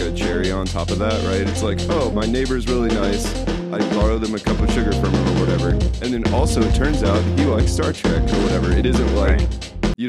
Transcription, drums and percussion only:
0.21 snare soft
0.21 closed hi-hat medium
0.44 closed hi-hat medium
0.66 closed hi-hat medium
0.78 closed hi-hat soft
0.88 closed hi-hat medium
1.10 open hi-hat medium
1.33 closed hi-hat medium
1.46 snare soft
1.55 closed hi-hat medium
1.78 closed hi-hat medium
1.90 snare medium
2.01 closed hi-hat medium
2.22 closed hi-hat medium
2.35 closed hi-hat soft
2.45 closed hi-hat medium
2.67 closed hi-hat medium
2.90 snare soft
2.90 closed hi-hat medium
3.02 snare soft
3.12 closed hi-hat medium
3.24 snare soft
3.35 closed hi-hat medium
3.47 snare medium
3.80 snare medium
3.91 snare medium
4.01 kick loud
4.01 closed hi-hat medium
4.24 closed hi-hat medium
4.37 closed hi-hat soft
4.47 snare loud
4.47 closed hi-hat medium
4.59 kick loud
4.69 snare loud
4.69 closed hi-hat medium
4.92 closed hi-hat medium
5.03 snare soft
5.14 snare loud
5.14 closed hi-hat medium
5.26 snare loud
5.26 closed hi-hat medium
5.36 snare medium
5.36 closed hi-hat medium
5.48 snare medium
5.58 closed hi-hat medium
5.70 kick loud
5.80 kick loud
5.80 closed hi-hat medium
5.93 closed hi-hat soft
6.04 closed hi-hat medium
6.25 snare loud
6.25 closed hi-hat medium
6.38 kick medium
6.49 closed hi-hat medium
6.60 snare medium
6.70 kick loud
6.70 closed hi-hat medium
6.83 snare soft
6.93 closed hi-hat medium
7.05 snare medium
7.14 snare loud
7.14 closed hi-hat medium
7.38 snare medium
7.38 closed hi-hat medium
7.60 kick loud
7.60 closed hi-hat medium
7.82 closed hi-hat medium
7.94 closed hi-hat soft
8.04 snare loud
8.04 closed hi-hat medium
8.17 kick medium
8.28 closed hi-hat medium
8.32 snare medium
8.32 closed hi-hat medium
8.39 snare medium
8.39 closed hi-hat medium
8.44 snare medium
8.44 closed hi-hat medium
8.49 closed hi-hat loud
8.62 snare soft
8.71 kick loud
8.71 closed hi-hat medium
8.94 snare loud
8.94 closed hi-hat medium
9.06 snare soft
9.16 closed hi-hat medium
9.28 kick loud
9.39 kick loud
9.39 closed hi-hat loud
9.51 closed hi-hat soft
9.62 closed hi-hat medium
9.83 snare loud
9.83 closed hi-hat medium

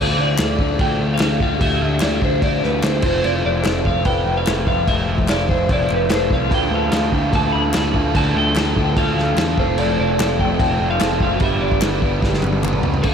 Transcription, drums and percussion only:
0.38 snare loud
0.38 clap loud
0.38 crash medium
0.59 kick medium
0.79 kick loud
0.79 crash medium
1.19 snare loud
1.19 clap loud
1.19 crash medium
1.40 kick medium
1.61 kick loud
1.61 crash medium
2.00 snare loud
2.00 clap medium
2.00 crash medium
2.22 kick medium
2.42 kick loud
2.42 crash medium
2.63 snare soft
2.82 snare loud
2.82 clap medium
2.82 crash medium
3.02 kick loud
3.02 crash medium
3.24 crash medium
3.65 snare loud
3.65 clap medium
3.65 crash medium
3.85 kick medium
4.05 kick loud
4.05 crash medium
4.46 snare loud
4.46 clap loud
4.46 crash medium
4.67 kick medium
4.88 kick loud
4.88 crash medium
5.18 kick medium
5.28 snare loud
5.28 clap loud
5.28 crash medium
5.49 kick medium
5.69 kick loud
5.69 crash medium
5.90 clap medium
6.09 snare loud
6.09 clap loud
6.09 crash medium
6.31 kick medium
6.51 kick loud
6.51 crash medium
6.92 snare loud
6.92 clap loud
6.92 crash medium
7.12 kick medium
7.33 kick loud
7.33 crash medium
7.73 snare loud
7.73 clap loud
7.73 crash medium
7.94 kick medium
8.15 kick loud
8.15 crash medium
8.56 snare loud
8.56 clap medium
8.56 crash medium
8.76 kick medium
8.97 kick loud
8.97 crash medium
9.19 snare soft
9.37 snare loud
9.37 clap medium
9.37 crash medium
9.58 kick loud
9.78 crash medium
10.19 snare loud
10.19 clap loud
10.19 crash medium
10.39 kick medium
10.59 kick loud
10.59 crash medium
11.00 snare loud
11.00 clap loud
11.00 crash medium
11.20 kick medium
11.40 kick loud
11.40 crash medium
11.72 kick medium
11.81 snare loud
11.81 clap loud
11.81 crash medium
12.02 kick medium
12.22 kick loud
12.22 snare medium
12.34 snare medium
12.42 clap medium
12.42 high tom medium
12.53 high tom medium
12.63 clap loud
12.63 mid tom medium
12.73 mid tom medium
12.83 floor tom loud
12.94 floor tom medium
13.03 kick loud
13.03 crash medium

